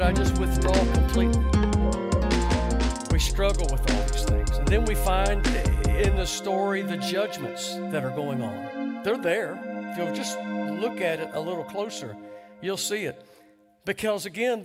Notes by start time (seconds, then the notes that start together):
Already playing: C2 G2 C3 F3 G3 C4 F4 C5 G5 C6
0.00 G4
0.16 C4, closed hi-hat
0.23 A#1 C3 C4 F4, kick
0.29 G4
0.36 closed hi-hat
0.52 C3 C4 F4, closed hi-hat
0.58 G4, closed hi-hat
0.65 cross-stick, closed hi-hat
0.75 A#3, snare, clap, closed hi-hat
0.94 C2 C4, kick, closed hi-hat
1.14 A#3, closed hi-hat
1.33 C2, closed hi-hat
1.53 A#1 G#3 F4 A#4 A#5, kick, closed hi-hat
1.63 cross-stick
1.73 A#1, kick, closed hi-hat
1.80 A#3 F4 C5
1.86 C#5
1.92 G3, closed hi-hat
2.09 A#1 A#3 F4 C5, kick, closed hi-hat
2.15 C#5
2.22 G#3
2.32 F3, snare, clap, closed hi-hat
2.42 closed hi-hat
2.48 A#1 A#3 F4 C5, kick, snare, clap, closed hi-hat
2.54 D#5
2.71 C4, closed hi-hat
2.81 snare
2.90 closed hi-hat, open hi-hat
2.96 closed hi-hat
3.00 closed hi-hat
3.05 closed hi-hat
3.10 F1 D#4 G#4 C5 F5, kick, closed hi-hat
3.30 closed hi-hat
3.49 closed hi-hat
3.54 closed hi-hat
3.59 closed hi-hat
3.64 closed hi-hat
3.69 closed hi-hat
3.89 snare, clap, closed hi-hat
4.08 closed hi-hat
4.13 closed hi-hat
4.18 closed hi-hat
4.23 closed hi-hat
4.27 D#1, kick, closed hi-hat
4.47 F1, closed hi-hat
4.67 F1, kick, closed hi-hat
4.87 closed hi-hat
5.06 closed hi-hat
5.26 closed hi-hat
5.46 snare, clap, closed hi-hat
5.65 F1, kick, closed hi-hat
5.84 F1, kick, closed hi-hat
6.04 F1, kick, closed hi-hat
6.24 G3 F4
7.81 A#3 C#4
9.38 G#3 D#4 C5 F5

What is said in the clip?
I just withdraw completely? We struggle with all these things. And then we find in the story the judgments that are going on. They're there. If you'll just look at it a little closer, you'll see it. Because again,